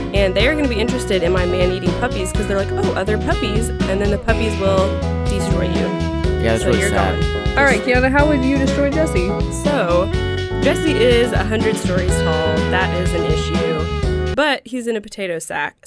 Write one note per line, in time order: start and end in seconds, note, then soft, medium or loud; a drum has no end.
0.00 0.16 G#3 medium
0.00 0.17 B3 medium
0.00 0.17 C#4 medium
0.00 0.17 F4 medium
0.15 0.35 A#1 loud
0.15 0.88 B3 medium
0.15 kick medium
0.15 closed hi-hat medium
0.15 tambourine medium
0.39 0.59 B1 loud
0.39 0.59 F#3 medium
0.39 0.75 F#3 medium
0.39 0.59 B3 medium
0.39 0.75 D#4 medium
0.39 0.59 D#4 medium
0.39 0.59 F#4 medium
0.39 0.74 B4 loud
0.39 kick loud
0.39 closed hi-hat medium
0.39 tambourine loud
0.64 0.83 C#2 medium
0.64 closed hi-hat medium
0.64 tambourine medium
0.76 0.95 F#3 medium
0.76 0.96 B3 medium
0.76 0.96 D#4 medium
0.76 0.96 F#4 medium
0.87 1.17 B1 medium
0.87 0.99 D#4 medium
0.87 1.00 F#4 medium
0.87 1.22 F#4 loud
0.87 1.00 B4 loud
0.87 snare loud
0.87 closed hi-hat loud
0.87 tambourine medium
1.13 1.32 F#3 medium
1.13 1.32 B3 medium
1.13 1.32 D#4 medium
1.13 1.32 F#4 medium
1.13 closed hi-hat medium
1.13 tambourine medium
1.21 1.34 C#2 medium
1.21 1.38 D#4 loud
1.25 snare soft
1.36 1.56 F#1 medium
1.36 1.71 G#4 loud
1.36 kick loud
1.36 closed hi-hat medium
1.36 tambourine loud
1.48 1.68 F#3 medium
1.48 1.68 B3 medium
1.48 1.68 D#4 medium
1.48 1.68 F#4 medium
1.61 1.80 B2 loud
1.61 kick loud
1.61 closed hi-hat medium
1.61 tambourine medium
1.70 1.87 F#4 loud
1.85 2.05 A1 loud
1.85 2.12 F#3 medium
1.85 2.12 B3 medium
1.85 2.18 C#4 medium
1.85 1.97 D#4 medium
1.85 2.12 D#4 medium
1.85 1.98 F#4 medium
1.85 2.12 F#4 medium
1.85 1.98 B4 medium
1.85 snare loud
1.85 closed hi-hat medium
1.85 tambourine loud
2.10 2.29 A#1 medium
2.10 snare soft
2.10 closed hi-hat medium
2.10 tambourine medium
2.19 2.37 D#4 loud
2.34 2.54 B1 loud
2.34 2.54 F#3 medium
2.34 2.69 F#3 loud
2.34 2.54 B3 medium
2.34 2.69 D#4 medium
2.34 2.54 D#4 medium
2.34 3.08 F#4 medium
2.34 2.54 F#4 medium
2.34 2.69 B4 loud
2.34 kick loud
2.34 closed hi-hat medium
2.34 tambourine loud
2.59 2.97 F#1 medium
2.59 closed hi-hat medium
2.59 tambourine medium
2.70 2.90 F#3 medium
2.70 2.90 B3 medium
2.70 2.90 D#4 medium
2.70 2.90 F#4 medium
2.83 2.95 D#4 medium
2.83 2.95 F#4 medium
2.83 2.95 B4 medium
2.83 snare loud
2.83 closed hi-hat loud
2.83 tambourine medium
3.07 3.26 D#2 loud
3.07 3.26 F#3 loud
3.07 3.26 B3 medium
3.07 3.27 D#4 medium
3.07 3.27 F#4 loud
3.07 closed hi-hat medium
3.07 tambourine medium
3.19 snare soft
3.31 3.58 G#4 loud
3.31 kick loud
3.31 closed hi-hat medium
3.31 tambourine loud
3.44 3.53 B1 medium
3.44 3.63 F#3 medium
3.44 3.63 B3 medium
3.44 3.63 D#4 medium
3.44 3.64 F#4 medium
3.55 3.66 D#2 medium
3.55 3.81 F#4 loud
3.55 kick loud
3.55 closed hi-hat medium
3.55 tambourine medium
3.67 3.77 C#2 loud
3.79 3.99 B1 medium
3.79 4.06 F#3 medium
3.79 4.06 B3 medium
3.79 3.92 D#4 medium
3.79 4.06 D#4 medium
3.79 4.26 D#4 medium
3.79 3.92 F#4 loud
3.79 4.06 F#4 medium
3.79 3.93 B4 medium
3.79 snare loud
3.79 closed hi-hat medium
3.79 tambourine loud
4.04 4.14 D#2 medium
4.04 kick loud
4.04 closed hi-hat medium
4.04 tambourine medium
4.27 4.58 E2 loud
4.27 4.48 E3 medium
4.27 4.48 G#3 medium
4.27 4.48 B3 medium
4.27 4.48 E4 medium
4.27 4.48 G#4 medium
4.27 kick loud
4.27 crash loud
4.27 tambourine loud
4.32 4.76 E4 loud
4.53 closed hi-hat medium
4.53 tambourine medium
4.65 4.75 F#2 medium
4.65 4.85 E3 medium
4.65 4.85 G#3 medium
4.65 4.85 B3 medium
4.65 4.85 E4 medium
4.65 4.85 B4 medium
4.77 4.97 E2 medium
4.77 5.05 C#4 medium
4.77 4.89 E4 medium
4.77 4.90 G#4 medium
4.77 4.90 B4 medium
4.77 snare loud
4.77 closed hi-hat loud
4.77 tambourine loud
5.01 5.40 E2 loud
5.01 5.21 E3 medium
5.01 5.21 G#3 medium
5.01 5.22 B3 medium
5.01 5.53 B3 loud
5.01 5.22 E4 medium
5.01 5.22 G#4 medium
5.01 closed hi-hat medium
5.01 tambourine medium
5.26 kick loud
5.26 closed hi-hat loud
5.26 tambourine loud
5.39 5.58 E3 medium
5.39 5.58 G#3 medium
5.39 5.58 B3 medium
5.39 5.58 E4 medium
5.39 5.59 G#4 medium
5.50 5.80 D#2 loud
5.50 6.26 E4 loud
5.50 kick loud
5.50 closed hi-hat medium
5.50 tambourine medium
5.74 6.01 E3 medium
5.74 6.01 G#3 medium
5.74 6.01 B3 medium
5.74 5.87 E4 medium
5.74 6.01 E4 medium
5.74 6.01 G#4 medium
5.74 5.87 G#4 medium
5.74 5.88 B4 loud
5.74 snare loud
5.74 closed hi-hat medium
5.74 tambourine loud
6.00 6.10 E2 loud
6.00 closed hi-hat medium
6.00 tambourine medium
6.12 6.22 D2 medium
6.24 6.53 D#2 loud
6.24 6.43 F#3 medium
6.24 6.43 G#3 medium
6.24 6.43 C4 medium
6.24 6.44 D#4 medium
6.24 6.73 F#4 loud
6.24 6.44 F#4 medium
6.24 kick loud
6.24 closed hi-hat medium
6.24 tambourine loud
6.48 closed hi-hat medium
6.48 tambourine medium
6.60 6.71 C#2 medium
6.60 6.80 F#3 medium
6.60 6.80 G#3 medium
6.60 6.80 C4 medium
6.60 6.80 D#4 medium
6.60 6.80 F#4 medium
6.72 6.92 D#2 medium
6.72 6.84 D#4 medium
6.72 6.85 F#4 medium
6.72 6.99 F#4 loud
6.72 6.85 C5 medium
6.72 snare loud
6.72 closed hi-hat loud
6.72 tambourine loud
6.97 7.36 D#2 loud
6.97 7.17 F#3 medium
6.97 7.17 G#3 medium
6.97 7.17 C4 medium
6.97 7.17 D#4 medium
6.97 7.17 F#4 medium
6.97 7.60 G#4 loud
6.97 closed hi-hat medium
6.97 tambourine medium
7.22 kick loud
7.22 closed hi-hat medium
7.22 tambourine loud
7.34 7.53 F#3 medium
7.34 7.53 G#3 medium
7.34 7.54 C4 medium
7.34 7.54 D#4 medium
7.34 7.54 F#4 medium
7.46 7.75 C2 medium
7.46 kick loud
7.46 closed hi-hat medium
7.46 tambourine medium
7.58 7.69 A4 medium
7.67 7.96 F#3 medium
7.67 7.96 G#3 medium
7.67 7.82 D#4 medium
7.67 7.82 F#4 medium
7.67 7.78 G#4 medium
7.67 snare loud
7.67 closed hi-hat medium
7.67 tambourine loud
7.71 7.97 C4 medium
7.71 7.97 D#4 medium
7.71 7.97 F#4 medium
7.71 7.82 C5 medium
7.77 7.88 F#4 medium
7.86 7.95 G#4 medium
7.95 8.04 D#2 medium
7.95 kick loud
7.95 snare soft
7.95 closed hi-hat medium
7.95 tambourine medium
8.07 8.16 C2 medium
8.18 8.48 C#2 loud
8.18 8.38 E3 medium
8.18 8.38 G#3 medium
8.18 8.38 C#4 medium
8.18 8.38 E4 medium
8.18 8.65 E4 loud
8.18 8.39 G#4 medium
8.18 kick loud
8.18 closed hi-hat medium
8.18 tambourine loud
8.43 closed hi-hat medium
8.43 tambourine medium
8.55 8.65 D#2 medium
8.55 8.74 E3 medium
8.55 8.74 G#3 medium
8.55 8.75 C#4 medium
8.55 8.75 E4 medium
8.55 8.75 G#4 medium
8.55 closed hi-hat medium
8.67 8.87 C#2 loud
8.67 8.90 C#4 loud
8.67 8.79 E4 medium
8.67 8.79 G#4 loud
8.67 8.80 C#5 loud
8.67 snare loud
8.67 closed hi-hat loud
8.67 tambourine loud
8.92 9.31 C#2 loud
8.92 9.11 E3 medium
8.92 9.12 G#3 medium
8.92 9.42 B3 medium
8.92 9.12 C#4 medium
8.92 9.12 E4 medium
8.92 9.12 G#4 medium
8.92 closed hi-hat medium
8.92 tambourine medium
9.16 kick loud
9.16 closed hi-hat medium
9.16 tambourine loud
9.28 9.48 E3 medium
9.28 9.48 G#3 medium
9.28 9.48 C#4 medium
9.28 9.48 E4 medium
9.28 9.48 G#4 medium
9.40 9.70 B1 loud
9.40 9.87 E4 loud
9.40 kick loud
9.40 closed hi-hat medium
9.40 tambourine medium
9.64 9.91 E3 medium
9.64 9.91 G#3 medium
9.64 9.91 C#4 medium
9.64 9.76 E4 medium
9.64 9.91 E4 medium
9.64 9.77 G#4 medium
9.64 9.92 G#4 medium
9.64 9.77 C#5 medium
9.64 snare loud
9.64 closed hi-hat medium
9.64 tambourine loud
9.87 9.99 C#2 medium
9.87 10.13 E4 loud
9.87 closed hi-hat medium
9.87 tambourine medium
10.02 10.12 F1 medium
10.12 10.43 F#1 loud
10.12 10.33 F#3 medium
10.12 10.33 A3 medium
10.12 10.33 C#4 medium
10.12 10.37 F#4 loud
10.12 10.33 F#4 medium
10.12 10.33 A4 medium
10.12 kick loud
10.12 closed hi-hat medium
10.12 tambourine loud
10.37 11.80 F#4 loud
10.37 closed hi-hat medium
10.37 tambourine medium
10.50 10.60 G#1 medium
10.50 10.69 F#3 medium
10.50 10.70 A3 medium
10.50 10.70 C#4 medium
10.50 10.70 F#4 medium
10.50 10.70 A4 medium
10.62 10.82 A1 medium
10.62 10.74 C#4 medium
10.62 10.74 F#4 medium
10.62 10.75 A4 loud
10.62 snare loud
10.62 closed hi-hat loud
10.62 tambourine loud
10.86 11.25 A1 loud
10.86 11.06 F#3 medium
10.86 11.06 A3 medium
10.86 11.06 C#4 medium
10.86 11.06 F#4 medium
10.86 11.06 A4 medium
10.86 closed hi-hat medium
10.86 tambourine medium
10.99 snare soft
11.10 kick loud
11.10 closed hi-hat medium
11.10 tambourine loud
11.23 11.42 F#3 medium
11.23 11.42 A3 medium
11.23 11.43 C#4 medium
11.23 11.43 F#4 medium
11.23 11.43 A4 loud
11.23 closed hi-hat medium
11.35 11.64 F#1 medium
11.35 kick loud
11.35 closed hi-hat medium
11.35 tambourine medium
11.59 11.85 F#3 medium
11.59 11.86 A3 medium
11.59 11.71 C#4 medium
11.59 11.85 C#4 medium
11.59 11.86 F#4 medium
11.59 11.72 F#4 medium
11.59 11.86 A4 loud
11.59 11.72 A4 medium
11.59 snare medium
11.59 tambourine loud
11.72 snare medium
11.84 11.94 A1 medium
11.84 snare loud
11.84 tambourine medium
11.96 12.06 D#1 loud
11.96 snare loud
12.08 12.38 E2 loud
12.08 12.27 E3 medium
12.08 12.28 G#3 medium
12.08 12.28 B3 medium
12.08 13.76 B3 medium
12.08 13.76 E4 medium
12.08 12.28 E4 medium
12.08 12.28 G#4 medium
12.08 13.76 G#4 loud
12.08 12.85 B4 loud
12.08 kick loud
12.08 tambourine loud
12.08 crash medium
12.32 closed hi-hat medium
12.32 tambourine medium
12.44 12.55 F#2 medium
12.44 12.64 E3 medium
12.44 12.64 G#3 medium
12.44 12.64 B3 medium
12.44 12.65 E4 medium
12.44 12.65 G#4 medium
12.57 12.76 E2 medium
12.57 12.69 B3 loud
12.57 12.69 E4 loud
12.57 12.70 G#4 loud
12.57 snare loud
12.57 closed hi-hat loud
12.57 tambourine loud
12.81 13.20 E2 loud
12.81 13.00 E3 medium
12.81 13.01 G#3 medium
12.81 13.01 B3 medium
12.81 13.01 E4 medium
12.81 13.01 G#4 medium
12.81 14.06 G#4 loud
12.81 closed hi-hat medium
12.81 tambourine medium
12.93 snare soft
13.05 kick loud
13.05 closed hi-hat medium
13.05 tambourine loud
13.18 13.37 E3 medium
13.18 13.37 G#3 medium
13.18 13.38 B3 medium
13.18 13.37 E4 medium
13.18 13.38 G#4 medium
13.18 closed hi-hat medium
13.30 13.59 D#2 loud
13.30 kick loud
13.30 closed hi-hat medium
13.30 tambourine medium
13.54 13.80 E3 medium
13.54 13.80 G#3 medium
13.54 13.66 B3 medium
13.54 13.80 B3 medium
13.54 13.80 E4 medium
13.54 13.66 E4 medium
13.54 13.80 G#4 medium
13.54 13.67 G#4 loud
13.54 snare loud
13.54 closed hi-hat medium
13.54 tambourine loud
13.78 13.88 E2 medium
13.78 open hi-hat medium
13.78 tambourine medium
13.91 14.00 D2 medium
14.02 14.32 D#2 loud
14.02 14.22 F#3 medium
14.02 14.22 G#3 medium
14.02 14.34 C4 medium
14.02 14.22 C4 medium
14.02 14.22 D#4 medium
14.02 14.22 F#4 medium
14.02 14.34 F#4 loud
14.02 14.34 G#4 medium
14.02 14.34 D#5 loud
14.02 kick loud
14.02 closed hi-hat medium
14.02 tambourine loud
14.26 closed hi-hat medium
14.26 tambourine medium